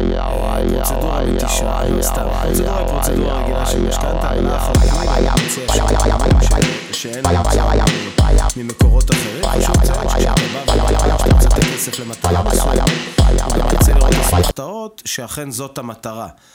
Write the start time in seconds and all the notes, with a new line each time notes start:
Already playing: F1
2.24 F1
4.75 F1, kick, closed hi-hat, crash
4.95 closed hi-hat
5.06 F1
5.37 snare, closed hi-hat
5.57 cross-stick
5.68 G#1, tambourine
5.88 closed hi-hat
6.00 closed hi-hat
6.20 F1, closed hi-hat
6.31 kick
6.51 G#1, closed hi-hat
6.62 snare, closed hi-hat
6.93 cross-stick, tambourine
7.13 closed hi-hat
7.25 F2, closed hi-hat
7.45 G#1, closed hi-hat
7.87 snare, closed hi-hat
8.07 cross-stick
8.18 G#1, kick, tambourine
8.38 closed hi-hat
8.50 closed hi-hat
8.69 cross-stick, closed hi-hat
8.81 kick, cross-stick
9.01 closed hi-hat
9.12 snare, closed hi-hat
9.43 F1, tambourine
9.63 closed hi-hat
9.74 F1, kick, closed hi-hat
9.94 closed hi-hat
10.06 F1
10.37 snare, closed hi-hat
10.57 cross-stick
10.68 G#1, tambourine
10.88 closed hi-hat
10.99 closed hi-hat
11.19 F1, closed hi-hat
11.31 kick
11.51 G#1, closed hi-hat
11.62 snare, closed hi-hat
11.93 cross-stick, tambourine
12.13 closed hi-hat
12.24 F2, closed hi-hat
12.44 F1
12.50 closed hi-hat
12.76 closed hi-hat
12.87 snare, closed hi-hat
13.07 cross-stick
13.18 F1, kick, tambourine
13.38 closed hi-hat
13.50 D#1, closed hi-hat
13.70 cross-stick, closed hi-hat
13.81 kick, cross-stick
14.01 F1, closed hi-hat
14.12 snare, closed hi-hat
14.32 F2
14.43 D#1, tambourine